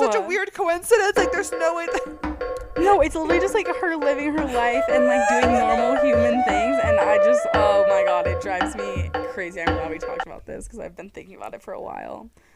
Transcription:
1.16 cowbell, djembe slap, djembe bass
1.36 djembe slap, djembe tone
1.52 cowbell
1.88 cowbell
2.06 djembe slap, djembe tone
2.23 djembe slap, djembe bass
2.41 cowbell
2.60 djembe slap
2.76 cowbell, djembe tone
2.95 djembe slap
3.30 cowbell, djembe slap, djembe bass
3.48 djembe slap, djembe tone
3.65 cowbell
4.02 cowbell
4.20 djembe slap, djembe tone
4.38 djembe slap, djembe bass
4.54 cowbell
4.73 E5, djembe slap
4.89 D5, cowbell, djembe tone
5.09 djembe slap
5.26 E5
5.42 F#5, bombo rim, bombo low, cowbell, djembe slap, djembe bass
5.61 bombo rim, djembe tone
5.78 E5, cowbell
5.96 D5, bombo rim, djembe slap
6.13 bombo low, cowbell
6.32 F#5, djembe tone
6.49 E5, bombo rim, djembe slap, djembe bass
6.83 D5, bombo low
7.01 bombo rim, cowbell, djembe tone
7.05 D5
7.36 E5, djembe slap
7.54 D5, bombo rim, bombo low, cowbell, djembe slap, djembe bass
7.72 bombo rim, djembe tone
7.90 cowbell
8.08 bombo rim, djembe slap
8.25 bombo low, cowbell
8.43 djembe tone
8.61 bombo rim, djembe slap, djembe bass
8.79 cowbell
8.96 bombo low
9.14 bombo rim, cowbell, djembe tone
9.50 djembe slap
9.67 bombo rim, bombo low, cowbell, djembe slap, djembe bass
9.85 bombo rim, djembe tone
10.02 cowbell
10.20 bombo rim

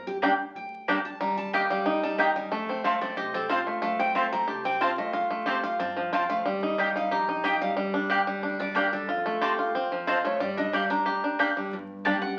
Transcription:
Already playing: G1
0.07 G4
0.22 G3 A#3 D4 G4 D5 G5
0.55 D2 G5
0.88 G3 A#3 D4 G4 D5 G5
1.05 A5
1.20 D#2 G3 A#5
1.37 A5
1.53 A#3 G4 D#5 G5
1.70 G3 F5
1.85 D2 D#4 G5
2.03 G3 A5
2.18 D#2 A#3 D#4 G4 D#5 G5 A#5
2.36 G3 G#5
2.51 F2 A3 A5
2.69 C4
2.84 A3 C4 F4 C5 F5 A5
3.01 C4 D5
3.17 C2 G4 D#5
3.34 C4 A4
3.49 C4 F4 C5 A5
3.67 A3
3.82 F2 A3 F5
3.99 C4 G5
4.15 A3 C4 F4 C5 A5
4.32 C4 A#5
4.48 C2 G4 A5
4.65 C4 G5
4.81 C4 F4 C5 F5 A5
4.98 A3 D#5
5.13 F2 F4 F5
5.30 A3
5.46 A2 C4 F4 G4 C5 A5
5.63 F4 F5
5.79 G2 C4 A5
5.97 F3
6.13 F2 C4 F4 C5 G5 A5
6.30 A3 F5
6.45 D#2 G3
6.63 D#4
6.78 G3 A#3 G4 D#5 G5
6.96 D#4 F5
7.11 A#1 G4 A#5
7.29 D#4
7.44 A#3 D#4 G4 D#5 G5
7.61 G3 F5
7.77 G2 G3
7.94 D4
8.10 A#3 G4 D5 G5
8.27 G3
8.43 D2 D4
8.60 G3 D5
8.75 A#3 D4 G4 A#4 D5 G5
8.93 G3 A4
9.09 F2 F4
9.26 A3
9.41 D2 C4 F4 G4 C5 A5
9.59 F4
9.75 D#2 C4
9.92 F3
10.07 F2 C4 F4 C5 D#5 A5
10.25 A3 C#5
10.40 G2 G3 D5
10.57 D4 D#5
10.73 G3 A#3 G4 D5 F5 G5
10.90 D4 A#5
11.06 D2 G4
11.24 D4
11.39 A#3 D4 G4 D5 G5
11.57 G3
11.73 G1 G2
12.05 G3 A#3 D4 G4 D5 G5 A5
12.22 D4 G4 F#5

